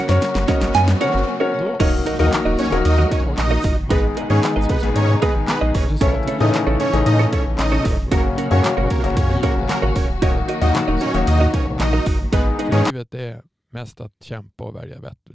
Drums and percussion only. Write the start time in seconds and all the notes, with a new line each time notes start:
0.09 snare, closed hi-hat
0.22 snare, closed hi-hat
0.35 snare
0.48 kick, snare, closed hi-hat
0.61 snare, closed hi-hat
0.75 snare, closed hi-hat
0.88 snare
1.01 closed hi-hat
1.80 kick, closed hi-hat, crash
2.06 closed hi-hat
2.19 closed hi-hat
2.33 snare, clap, closed hi-hat
2.59 closed hi-hat
2.72 closed hi-hat
2.85 closed hi-hat
3.12 kick, closed hi-hat
3.38 snare, clap, closed hi-hat
3.64 kick, open hi-hat
3.90 kick, closed hi-hat
4.17 closed hi-hat
4.30 closed hi-hat
4.43 snare, clap, closed hi-hat
4.69 kick, closed hi-hat
4.83 closed hi-hat
4.96 closed hi-hat
5.22 kick, closed hi-hat
5.48 snare, clap, closed hi-hat
5.75 kick, open hi-hat
6.01 kick, closed hi-hat
6.28 closed hi-hat
6.40 closed hi-hat
6.54 snare, clap, closed hi-hat
6.80 closed hi-hat
6.93 closed hi-hat
7.06 closed hi-hat
7.33 kick, closed hi-hat
7.59 snare, clap, closed hi-hat
7.85 kick, open hi-hat
8.12 kick, closed hi-hat
8.38 closed hi-hat
8.51 closed hi-hat
8.64 snare, clap, closed hi-hat
8.90 kick, closed hi-hat
9.04 closed hi-hat
9.17 kick, closed hi-hat
9.43 kick, closed hi-hat
9.69 snare, clap, closed hi-hat
9.96 kick, open hi-hat
10.22 kick, closed hi-hat
10.49 closed hi-hat
10.61 closed hi-hat
10.75 snare, clap, closed hi-hat
11.01 closed hi-hat
11.14 closed hi-hat
11.27 closed hi-hat
11.54 kick, closed hi-hat
11.80 snare, clap, closed hi-hat
12.06 kick, open hi-hat
12.33 kick, closed hi-hat
12.59 closed hi-hat
12.72 closed hi-hat
12.85 snare, clap, closed hi-hat